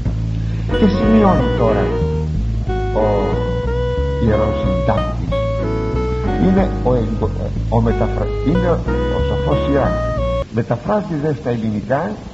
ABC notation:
X:1
M:4/4
L:1/16
Q:"Swing 16ths" 1/4=92
K:G#dor
V:1 name="Alto saxophone"
z4 B c2 d B G2 A2 z3 | F2 G2 B2 B4 c2 c2 d2 | c2 =A2 A2 F4 z6 | F2 G2 B2 B4 c2 d2 c2 |]
V:2 name="Grand piano"
z4 [A,B,DF]2 [A,B,DF]4 [A,B,DF]2 z4 | z2 [A,B,DF]2 z6 [G,B,DE]2 z4 | z2 [F,B,C=E]2 z2 [G,A,C=D^D]6 z4 | z6 [E,G,B,D]2 z2 [E,G,B,D]2 z4 |]
V:3 name="Fretless electric bass" clef=bass
=A,,,4 F,,,2 G,,,2 ^A,,,4 D,,2 =A,,,2 | G,,,4 A,,,2 B,,,2 C,,4 B,,,2 A,,,2 | =A,,,4 B,,,2 F,,,2 G,,,4 F,,,2 A,,,2 | G,,,4 A,,,2 B,,,2 C,,4 A,,,2 A,,,2 |]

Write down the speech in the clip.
Και σημειώνει τώρα ο ιερός συντάκτης. Είναι ο, εγκο, ο, μεταφρα, είναι ο σοφός Σιράκ. Μεταφράζει δε στα ελληνικά